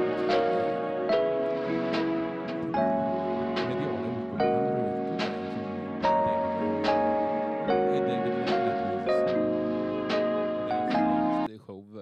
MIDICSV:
0, 0, Header, 1, 6, 480
1, 0, Start_track
1, 0, Tempo, 815217
1, 654, Time_signature, 4, 2, 24, 8
1, 6751, End_track
2, 0, Start_track
2, 0, Title_t, "Tine electric piano"
2, 0, Program_c, 0, 4
2, 0, Control_c, 0, 64, 127
2, 0, Note_on_c, 0, 51, 41
2, 0, Note_on_c, 0, 56, 37
2, 0, Note_on_c, 0, 58, 35
2, 0, Note_on_c, 0, 61, 40
2, 0, Note_on_c, 0, 63, 34
2, 0, Note_on_c, 0, 66, 45
2, 0, Note_on_c, 0, 70, 44
2, 0, Note_on_c, 0, 73, 61
2, 0, Note_on_c, 0, 74, 45
2, 0, Note_on_c, 0, 75, 58
2, 0, Note_on_c, 0, 78, 80
2, 153, Note_off_c, 0, 75, 0
2, 170, Note_on_c, 0, 77, 67
2, 189, Note_off_c, 0, 70, 0
2, 194, Note_off_c, 0, 73, 0
2, 194, Note_on_c, 0, 73, 51
2, 196, Note_on_c, 0, 70, 53
2, 639, Note_off_c, 0, 66, 0
2, 640, Note_off_c, 0, 73, 0
2, 641, Note_off_c, 0, 70, 0
2, 643, Note_on_c, 0, 76, 71
2, 646, Note_off_c, 0, 51, 0
2, 651, Note_off_c, 0, 56, 0
2, 655, Note_off_c, 0, 58, 0
2, 657, Note_off_c, 0, 61, 0
2, 660, Note_off_c, 0, 63, 0
2, 661, Control_c, 0, 64, 0
2, 662, Note_off_c, 0, 78, 0
2, 665, Note_off_c, 0, 74, 0
2, 666, Note_off_c, 0, 77, 0
2, 667, Note_on_c, 0, 68, 51
2, 667, Note_on_c, 0, 71, 54
2, 753, Control_c, 0, 64, 127
2, 974, Note_on_c, 0, 49, 40
2, 983, Note_on_c, 0, 54, 38
2, 992, Note_on_c, 0, 59, 36
2, 998, Note_on_c, 0, 64, 44
2, 1587, Note_on_c, 0, 52, 39
2, 1598, Note_off_c, 0, 68, 0
2, 1599, Note_off_c, 0, 71, 0
2, 1610, Note_off_c, 0, 49, 0
2, 1613, Note_on_c, 0, 56, 39
2, 1614, Note_on_c, 0, 80, 70
2, 1615, Note_off_c, 0, 54, 0
2, 1619, Note_off_c, 0, 59, 0
2, 1622, Note_off_c, 0, 64, 0
2, 1622, Control_c, 0, 64, 0
2, 1629, Note_on_c, 0, 73, 49
2, 1630, Note_off_c, 0, 76, 0
2, 1633, Note_on_c, 0, 58, 38
2, 1637, Note_on_c, 0, 76, 50
2, 1657, Note_on_c, 0, 61, 44
2, 1734, Control_c, 0, 64, 127
2, 2405, Note_off_c, 0, 80, 0
2, 2548, Note_on_c, 0, 51, 41
2, 2556, Note_off_c, 0, 56, 0
2, 2563, Note_off_c, 0, 73, 0
2, 2563, Note_on_c, 0, 56, 39
2, 2565, Note_off_c, 0, 52, 0
2, 2567, Note_off_c, 0, 76, 0
2, 2586, Note_off_c, 0, 61, 0
2, 2588, Note_off_c, 0, 58, 0
2, 2588, Control_c, 0, 64, 0
2, 2589, Note_on_c, 0, 78, 77
2, 2591, Note_on_c, 0, 70, 54
2, 2591, Note_on_c, 0, 75, 56
2, 2593, Note_on_c, 0, 61, 37
2, 2611, Note_on_c, 0, 66, 46
2, 2704, Control_c, 0, 64, 127
2, 3524, Note_off_c, 0, 70, 0
2, 3524, Note_off_c, 0, 75, 0
2, 3555, Note_on_c, 0, 73, 58
2, 3557, Note_on_c, 0, 75, 55
2, 3561, Note_on_c, 0, 82, 77
2, 3575, Note_off_c, 0, 78, 0
2, 3881, Note_on_c, 0, 58, 35
2, 3890, Note_on_c, 0, 63, 33
2, 3896, Note_on_c, 0, 68, 38
2, 4008, Note_off_c, 0, 82, 0
2, 4038, Note_off_c, 0, 73, 0
2, 4041, Note_off_c, 0, 75, 0
2, 4045, Note_on_c, 0, 73, 56
2, 4048, Note_on_c, 0, 75, 57
2, 4052, Note_on_c, 0, 80, 78
2, 4470, Note_off_c, 0, 51, 0
2, 4477, Note_on_c, 0, 51, 40
2, 4489, Note_off_c, 0, 73, 0
2, 4491, Note_off_c, 0, 75, 0
2, 4493, Note_off_c, 0, 56, 0
2, 4502, Note_on_c, 0, 56, 39
2, 4506, Note_off_c, 0, 58, 0
2, 4508, Note_off_c, 0, 61, 0
2, 4509, Control_c, 0, 64, 0
2, 4510, Note_off_c, 0, 63, 0
2, 4513, Note_off_c, 0, 68, 0
2, 4517, Note_off_c, 0, 66, 0
2, 4519, Note_on_c, 0, 61, 39
2, 4523, Note_on_c, 0, 73, 55
2, 4526, Note_on_c, 0, 70, 54
2, 4530, Note_off_c, 0, 80, 0
2, 4535, Note_on_c, 0, 78, 76
2, 4546, Note_on_c, 0, 66, 46
2, 4621, Control_c, 0, 64, 127
2, 5010, Note_off_c, 0, 78, 0
2, 5018, Note_on_c, 0, 77, 71
2, 5307, Note_off_c, 0, 77, 0
2, 5333, Note_off_c, 0, 66, 0
2, 5337, Note_on_c, 0, 72, 49
2, 5340, Note_on_c, 0, 66, 49
2, 5351, Note_on_c, 0, 75, 71
2, 5445, Note_on_c, 0, 48, 43
2, 5446, Note_off_c, 0, 73, 0
2, 5447, Note_off_c, 0, 51, 0
2, 5448, Note_off_c, 0, 70, 0
2, 5459, Note_off_c, 0, 56, 0
2, 5465, Note_on_c, 0, 54, 38
2, 5466, Control_c, 0, 64, 0
2, 5468, Note_off_c, 0, 61, 0
2, 5494, Note_on_c, 0, 58, 39
2, 5508, Note_on_c, 0, 63, 45
2, 5581, Control_c, 0, 64, 127
2, 5958, Note_off_c, 0, 75, 0
2, 5965, Note_on_c, 0, 75, 69
2, 6258, Note_off_c, 0, 72, 0
2, 6259, Note_off_c, 0, 66, 0
2, 6290, Note_off_c, 0, 75, 0
2, 6304, Note_on_c, 0, 78, 65
2, 6404, Note_on_c, 0, 60, 46
2, 6410, Note_off_c, 0, 48, 0
2, 6420, Note_off_c, 0, 54, 0
2, 6425, Control_c, 0, 64, 0
2, 6426, Note_off_c, 0, 78, 0
2, 6428, Note_on_c, 0, 53, 45
2, 6434, Note_off_c, 0, 58, 0
2, 6441, Note_off_c, 0, 63, 0
2, 6441, Note_on_c, 0, 77, 51
2, 6442, Note_on_c, 0, 75, 51
2, 6446, Note_on_c, 0, 80, 74
2, 6447, Note_on_c, 0, 58, 45
2, 6468, Note_on_c, 0, 63, 52
2, 6513, Control_c, 0, 64, 127
2, 6751, Note_off_c, 0, 53, 0
2, 6751, Note_off_c, 0, 58, 0
2, 6751, Note_off_c, 0, 60, 0
2, 6751, Note_off_c, 0, 63, 0
2, 6751, Note_off_c, 0, 75, 0
2, 6751, Note_off_c, 0, 77, 0
2, 6751, Note_off_c, 0, 80, 0
2, 6751, End_track
3, 0, Start_track
3, 0, Title_t, "String section"
3, 0, Program_c, 1, 48
3, 0, Note_on_c, 1, 54, 62
3, 0, Note_on_c, 1, 61, 59
3, 0, Note_on_c, 1, 63, 55
3, 0, Note_on_c, 1, 66, 73
3, 630, Note_off_c, 1, 54, 0
3, 630, Note_off_c, 1, 66, 0
3, 633, Note_off_c, 1, 63, 0
3, 648, Note_on_c, 1, 52, 61
3, 649, Note_on_c, 1, 64, 67
3, 652, Note_on_c, 1, 59, 53
3, 1589, Note_off_c, 1, 61, 0
3, 1603, Note_off_c, 1, 52, 0
3, 1604, Note_off_c, 1, 64, 0
3, 1605, Note_off_c, 1, 59, 0
3, 1623, Note_on_c, 1, 56, 53
3, 1624, Note_on_c, 1, 58, 55
3, 1624, Note_on_c, 1, 66, 63
3, 1628, Note_on_c, 1, 52, 58
3, 2573, Note_off_c, 1, 56, 0
3, 2574, Note_off_c, 1, 66, 0
3, 2576, Note_off_c, 1, 52, 0
3, 2578, Note_on_c, 1, 51, 58
3, 2578, Note_on_c, 1, 61, 53
3, 4481, Note_off_c, 1, 61, 0
3, 4510, Note_on_c, 1, 66, 70
3, 4519, Note_on_c, 1, 61, 58
3, 5435, Note_off_c, 1, 51, 0
3, 5454, Note_off_c, 1, 66, 0
3, 5458, Note_off_c, 1, 61, 0
3, 5477, Note_on_c, 1, 60, 54
3, 5479, Note_on_c, 1, 68, 63
3, 6416, Note_off_c, 1, 60, 0
3, 6417, Note_off_c, 1, 68, 0
3, 6426, Note_on_c, 1, 65, 71
3, 6428, Note_on_c, 1, 49, 59
3, 6442, Note_on_c, 1, 63, 66
3, 6751, Note_off_c, 1, 49, 0
3, 6751, Note_off_c, 1, 58, 0
3, 6751, Note_off_c, 1, 63, 0
3, 6751, Note_off_c, 1, 65, 0
3, 6751, End_track
4, 0, Start_track
4, 0, Title_t, "Upright bass"
4, 0, Program_c, 2, 32
4, 0, Note_on_c, 2, 34, 74
4, 625, Note_off_c, 2, 34, 0
4, 647, Note_on_c, 2, 37, 64
4, 1267, Note_off_c, 2, 37, 0
4, 1288, Note_on_c, 2, 40, 48
4, 1439, Note_off_c, 2, 40, 0
4, 1442, Note_on_c, 2, 43, 57
4, 1597, Note_off_c, 2, 43, 0
4, 1614, Note_on_c, 2, 42, 76
4, 2555, Note_off_c, 2, 42, 0
4, 2579, Note_on_c, 2, 35, 64
4, 3037, Note_off_c, 2, 35, 0
4, 3059, Note_on_c, 2, 42, 62
4, 3517, Note_off_c, 2, 42, 0
4, 3535, Note_on_c, 2, 42, 71
4, 4325, Note_off_c, 2, 42, 0
4, 4505, Note_on_c, 2, 39, 65
4, 4958, Note_off_c, 2, 39, 0
4, 4982, Note_on_c, 2, 31, 66
4, 5437, Note_off_c, 2, 31, 0
4, 5454, Note_on_c, 2, 32, 73
4, 6391, Note_off_c, 2, 32, 0
4, 6413, Note_on_c, 2, 37, 68
4, 6751, Note_off_c, 2, 37, 0
4, 6751, End_track
5, 0, Start_track
5, 0, Title_t, "Muted upright bass strokes"
5, 4351, Note_on_c, 9, 29, 30
5, 4410, Note_off_c, 9, 29, 0
5, 6751, End_track
6, 0, Start_track
6, 0, Title_t, "Drums"
6, 173, Note_on_c, 9, 38, 39
6, 173, Note_on_c, 9, 44, 42
6, 232, Note_off_c, 9, 38, 0
6, 232, Note_off_c, 9, 44, 0
6, 654, Note_on_c, 9, 25, 32
6, 654, Note_on_c, 9, 38, 23
6, 713, Note_off_c, 9, 38, 0
6, 1134, Note_on_c, 9, 38, 38
6, 1134, Note_on_c, 9, 44, 40
6, 1193, Note_off_c, 9, 38, 0
6, 1193, Note_off_c, 9, 44, 0
6, 1458, Note_on_c, 9, 38, 22
6, 1517, Note_off_c, 9, 38, 0
6, 1618, Note_off_c, 9, 25, 0
6, 1618, Note_on_c, 9, 25, 31
6, 2096, Note_on_c, 9, 38, 37
6, 2096, Note_on_c, 9, 44, 43
6, 2154, Note_off_c, 9, 38, 0
6, 2154, Note_off_c, 9, 44, 0
6, 2577, Note_off_c, 9, 25, 0
6, 2577, Note_on_c, 9, 25, 31
6, 3055, Note_on_c, 9, 38, 39
6, 3055, Note_on_c, 9, 44, 50
6, 3114, Note_off_c, 9, 38, 0
6, 3114, Note_off_c, 9, 44, 0
6, 3545, Note_off_c, 9, 25, 0
6, 3545, Note_on_c, 9, 25, 30
6, 3545, Note_on_c, 9, 38, 26
6, 3604, Note_off_c, 9, 38, 0
6, 4025, Note_on_c, 9, 38, 38
6, 4025, Note_on_c, 9, 44, 52
6, 4084, Note_off_c, 9, 38, 0
6, 4084, Note_off_c, 9, 44, 0
6, 4502, Note_off_c, 9, 25, 0
6, 4502, Note_on_c, 9, 25, 28
6, 4983, Note_on_c, 9, 38, 40
6, 4983, Note_on_c, 9, 44, 47
6, 5042, Note_off_c, 9, 38, 0
6, 5042, Note_off_c, 9, 44, 0
6, 5460, Note_off_c, 9, 25, 0
6, 5460, Note_on_c, 9, 25, 27
6, 5460, Note_on_c, 9, 38, 25
6, 5519, Note_off_c, 9, 38, 0
6, 5942, Note_on_c, 9, 38, 41
6, 5942, Note_on_c, 9, 44, 47
6, 6000, Note_off_c, 9, 38, 0
6, 6000, Note_off_c, 9, 44, 0
6, 6417, Note_off_c, 9, 25, 0
6, 6417, Note_on_c, 9, 25, 31
6, 6417, Note_on_c, 9, 38, 24
6, 6476, Note_off_c, 9, 38, 0
6, 6751, Note_off_c, 9, 25, 0
6, 6751, End_track
0, 0, End_of_file